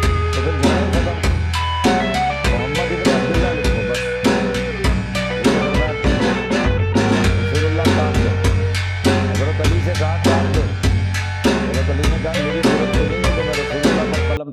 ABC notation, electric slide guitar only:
X:1
M:4/4
L:1/16
Q:1/4=100
K:F#mix
V:1 name="Electric slide guitar"
G8 z2 b2 f e f =d | B =A B A B12 | z2 =d B =A d B A d B A d B A ^A2- | A8- A2 z6 |
z16 | z2 =d B =A d B A d B A d B A ^A2 |]